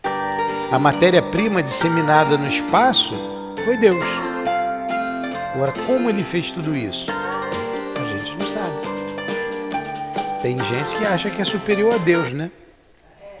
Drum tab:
HH |----------------|----------------|----------------|----------------|
SD |----------------|----------------|----------------|----------------|
BD |----------------|----------------|----------------|----------------|

HH |----p-------p---|----p-------p---|----p-------p---|
SD |o-o-o-o-o-o-o-o-|ooo-o-o-ooo-o-o-|ooo-o-o-ooo-o-o-|
BD |o---o---o---o---|o---o---o---o---|o---o---o---o---|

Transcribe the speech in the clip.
A matéria-prima disseminada no espaço foi Deus. Agora, como ele fez tudo isso? Né? A gente não sabe. Tem gente que acha que é superior a Deus, né?